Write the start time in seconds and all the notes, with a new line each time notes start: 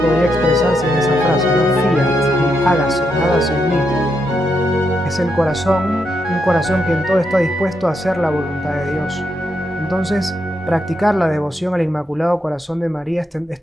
Already playing: B1 B2 D#3 G#3 B3 G#4 B4 D#5 G#5
0.05 D#4 F4 F5
0.25 G#4 B4 D#5 G#5
0.43 D#4 B4 B5
0.62 G#3 A#4 A#5
0.82 C2 C3 F#3 F#4 A4 C5 D#5 F#5 A5
1.01 F#3
1.19 D#4 G#4 G#5
1.38 F#4 C5 D#5 F#5
1.57 D#4
1.76 F#3 A4 A5
1.95 C#2 C#3 F3 C#4 F4 G#4 C#5 F5 G#5
2.15 G#3
2.34 F4 F5
2.53 F4 C#5 F5 G#5
2.73 F4
2.92 G#3
3.10 D#2 C#3 D#3 A#3 F#4 C#5 D#5 F#5 A#5
3.30 C#4 G#4 G#5
3.50 F#4 A#4 F#5
3.69 C#2 C#3 B3 F4 G#4 C#5 F5 G#5 B5
3.89 C#4 D#4 D#5
4.08 F4 G#4 B4 F5
4.28 F#1 F#2 C#3 A#3 F#4 A#4 C#5 F#5 A#5
4.49 C#4
4.69 F#4
4.88 A#4
5.08 F#4
5.27 F#2 C#4 G#5
5.34 C#4
5.38 F#4
5.43 A#4
5.47 F#1 F#2 F#3 A#3 C#4 F#5
5.66 F#2 F#3 A#3 C#4 E5
5.86 F#2 F#3 A#3 C#4
6.05 F#2 F#3 A#3 C#4 F#5
6.24 F#2 F#3 A#3 C#4 G#5
6.45 F#2 F#3 A#3 C#4
6.51 D4
6.56 F#4
6.60 B4 F#5
6.65 F#1 F#2 F#3 B3 D4
6.84 F#2 F#3 B3 D4
7.04 F#2 F#3 B3 D4 A#5
7.24 F#2 F#3 B3 D4 B5
7.47 F#2 F#3 B3 D4
7.68 F#2 F#3 B3 D4
7.89 F#1 F#2 F#3 A#3 C#4 F#5
7.97 F#3
8.03 C#4
8.10 F#4
8.17 A#4
8.24 F#5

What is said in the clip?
podría expresarse en esa frase, ¿no? Fiat, el hágase, hágase en mí. Es el corazón, un corazón que en todo está dispuesto a hacer la voluntad de Dios. Entonces, practicar la devoción al Inmaculado Corazón de María es,